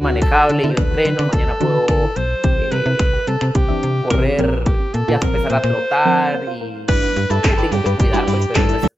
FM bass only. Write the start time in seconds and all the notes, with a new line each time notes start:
Already playing: D2
0.50 D3
0.64 D3
0.77 D2
1.05 D3
1.19 D3
1.33 D2
1.60 D3
1.89 D3
2.16 B1
2.44 C2
2.72 C3
2.86 C3
3.00 C2
3.27 C3
3.41 C3
3.55 C2
3.83 C3
4.11 C3
4.39 A#1
4.94 A#2
5.08 A#2
5.22 A#1
5.50 A#2
5.64 A#2
6.89 G1
7.16 G2
7.30 G2
7.44 G1
7.72 G2
7.86 G2
8.00 G1
8.27 G2
8.55 G2
8.83 D2